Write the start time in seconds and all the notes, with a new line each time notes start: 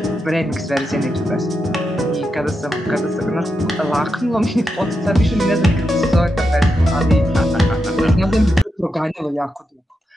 Already playing: E3 G#3 F#4 B4 D#5
0.03 E3 F#3 G#3 D#4, high bongo, high conga, cabasa
0.19 cabasa
0.28 cabasa
0.42 high conga
0.52 low conga, cabasa
0.67 cabasa
0.77 finger snap, cabasa
0.91 E3 F#3 G#3 D#4, high bongo, high conga
1.02 cabasa
1.15 low conga, cabasa
1.25 E3 F#3 G#3 D#4 C#5, high conga, cabasa
1.50 cabasa
1.64 high bongo, high conga, low conga, cabasa
1.74 C#5, finger snap, cabasa
1.98 E3 F#3 G#3 D#4 B4, high bongo, high conga, cabasa
2.14 cabasa
2.23 G#4, cabasa
2.37 high conga
2.47 low conga, cabasa
2.63 cabasa
2.72 F#4, finger snap, cabasa
2.85 E3 F#3 G#3 D#4, high conga
2.96 G#4, cabasa
3.11 cabasa
3.20 E3 F#3 G#3 D#4, high conga, cabasa
3.45 cabasa
3.59 high bongo, high conga, low conga, cabasa
3.70 finger snap, cabasa
3.93 E3 F#3 G#3 D#4, high bongo, high conga, cabasa
4.09 cabasa
4.19 cabasa
4.33 high conga
4.42 low conga, cabasa
4.58 cabasa
4.67 finger snap, cabasa
4.81 E3 F#3 G#3 D#4, high bongo, high conga
4.92 cabasa
5.05 low conga, cabasa
5.15 C#2 E3 B3 D#4 B4, kick, closed hi-hat, crash, cabasa
5.40 B4, closed hi-hat, open hi-hat, cabasa
5.55 cabasa
5.64 finger snap, kick, snare, closed hi-hat, cabasa
5.79 closed hi-hat
5.88 E3 B3 D#4 C#5, closed hi-hat, open hi-hat, cabasa
6.03 G#1, cross-stick, snare, cabasa
6.13 kick, closed hi-hat, cabasa
6.28 closed hi-hat
6.38 C#2 F#5, cross-stick, snare, closed hi-hat, open hi-hat, cabasa
6.52 closed hi-hat, cabasa
6.62 finger snap, kick, snare, closed hi-hat, cabasa
6.76 E2 E3 B3 D#4, snare
6.86 G#1 E5, closed hi-hat, open hi-hat, cabasa
7.01 C#2, cross-stick, closed hi-hat, cabasa
7.10 C#2 E3 B3 D#4 C#5, kick, closed hi-hat, cabasa
7.25 closed hi-hat
7.34 C#5, kick, closed hi-hat, open hi-hat, cabasa
7.50 cabasa
7.59 B4, finger snap, kick, snare, closed hi-hat, cabasa
7.74 closed hi-hat
7.84 E3 B3 D#4, closed hi-hat, open hi-hat, cabasa
7.98 G#1, cross-stick, snare, cabasa
8.08 kick, closed hi-hat, cabasa
8.23 closed hi-hat
8.33 C#2, cross-stick, closed hi-hat, open hi-hat, cabasa
8.47 closed hi-hat, cabasa
8.56 finger snap, kick, snare, closed hi-hat, cabasa